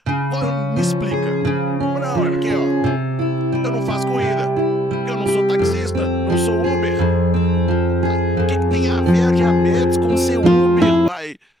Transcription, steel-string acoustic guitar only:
X:1
M:4/4
L:1/8
Q:"Swing 16ths" 1/4=87
K:Fm
V:1 name="Steel-string acoustic guitar"
D, D F, A D, D F, A | C, =E G, G C, E G, G | F,, C F, A F,, C F, A | F,, C F, A F,, C F, A |]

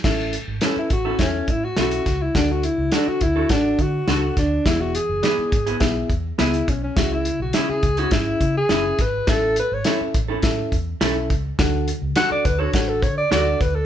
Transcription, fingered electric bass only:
X:1
M:4/4
L:1/16
Q:1/4=104
K:A
V:1 name="Fingered electric bass" clef=bass
A,,,3 G,,, z2 A,,,2 E,,2 A,,2 B,,,2 C,,2 | D,,3 C,, z2 D,,2 A,,,2 D,2 C,,2 D,,2 | E,,,3 F,,, z2 G,,,2 B,,,2 E,,2 C,,2 B,,,2 | C,,3 B,,, z2 C,,2 G,,,2 C,2 F,,,2 G,,,2 |
A,,,3 G,,, z2 A,,,2 A,,2 E,,2 B,,,2 C,,2 | D,,3 C,, z2 D,,2 A,,,2 D,2 D,,2 D,,2 |]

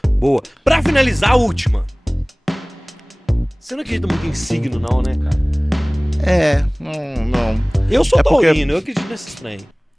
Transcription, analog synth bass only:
X:1
M:4/4
L:1/16
Q:"Swing 16ths" 1/4=74
K:Fmix
V:1 name="Analog synth bass" clef=bass
G,,, z2 F,,,2 G,,, G,, F,,, z2 F,,, z4 z | B,,, z2 F,,,2 B,,, B,, F,,, D,,6- D,, z | G,,, z2 F,,,2 G,,, G,, F,,, z2 F,,, z4 z |]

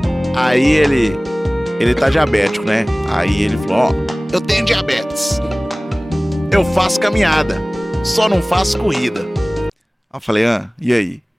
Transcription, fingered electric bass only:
X:1
M:4/4
L:1/16
Q:1/4=74
K:Fdor
V:1 name="Fingered electric bass" clef=bass
F,,,2 z A,,,3 z C,, z2 D,,2 z2 D,,2 | E,,2 z D,, z2 B,,,2 z2 C,,2 z2 E,,2 | F,,,2 z A,,,3 z B,,, z2 C,,2 z2 A,,,2 |]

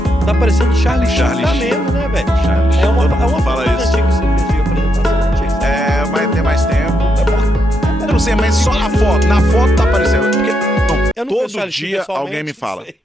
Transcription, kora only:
X:1
M:4/4
L:1/16
Q:"Swing 16ths" 1/4=108
K:C#m
V:1 name="Kora"
C z G z c z E2 C2 C z G z c z | E2 C2 C z G z c z E2 C2 C z | G z c z E2 C2 C z G z c z E2 | C2 C z G z c z D2 C2 C z G z |
C z G z c z E2 C2 C z G z c z |]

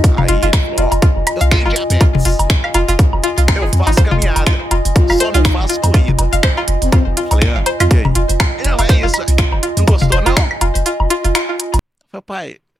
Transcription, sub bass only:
X:1
M:4/4
L:1/16
Q:"Swing 16ths" 1/4=122
K:Fm
V:1 name="Sub bass" clef=bass
z F,,, F,,, F,,, z2 F,,, F,,, z F,,, z C,,2 F,,, z F,, | z F,,, F,,, F,,, z2 F,,, F,,, z F,,, z C,,2 F,,, F,, A,,, | z F,,, F,,, F,,, z2 F,,, F,,, z F,,, z C,,2 F,,, z F,, | z F,,, F,,, F,,, z2 F,,, F,,, z F,,, z C,,2 F,,, z F,, |
z F,,, F,,, F,,, z2 F,,, F,,, z F,,, z C,,2 F,,, z F,, | z F,,, F,,, F,,, z2 F,,, F,,, z F,,, z F,,, z3 A,,, |]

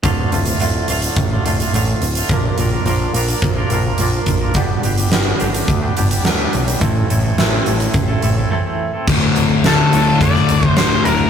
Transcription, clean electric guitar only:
X:1
M:4/4
L:1/16
Q:1/4=106
K:Dm
V:1 name="Clean electric guitar"
[D,,A,,D,A,F]2 [A,,D,A,F] [D,A,F] [D,,A,,D,A,F]2 [A,,D,A,F] [D,A,F]2 [D,A,F] [A,,D,A,F] [D,A,F] [D,,A,,D,A,F] [D,A,F]2 [D,A,F] | [B,,F,B,DFB]2 [B,DFB] [B,DFB] [B,,F,B,DFB]2 [B,DFB] [B,DFB]2 [B,DFB] [B,DFB] [B,DFB] [B,,F,B,DFB] [B,DFB]2 [B,DFB] | [G,,D,G,=B,DG]2 [G,B,DG] [G,B,DG] [G,,D,G,B,DG]2 [G,B,DG] [G,B,DG]2 [G,B,DG] [G,B,DG] [G,B,DG] [G,,D,G,B,DG] [G,B,DG]2 [G,B,DG] | [A,,E,A,CEA]2 [A,CEA] [A,CEA] [A,,E,A,CEA]2 [A,CEA] [A,CEA]2 [A,CEA] [A,CEA] [A,CEA] [A,,E,A,CEA] [A,CEA]2 [A,CEA] |
D,,2 A,,2 A,2 A,,2 D,2 A,2 A,,2 D,2 |]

